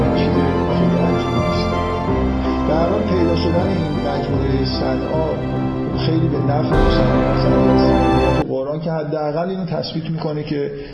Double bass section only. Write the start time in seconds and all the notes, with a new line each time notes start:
0.01 F1
0.69 F1
1.38 F1
2.08 C2
2.81 F1
3.56 G1
4.34 C2
5.14 C2
5.95 C2
6.72 C2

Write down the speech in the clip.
این چیز خیلی عجیبی نیست. هر حال پیدا شدن این مجموعه صنعا خیلی به نفع مسلمان از نظر سندیت و قرآن که حداقل اینو تثبیت می‌کنه که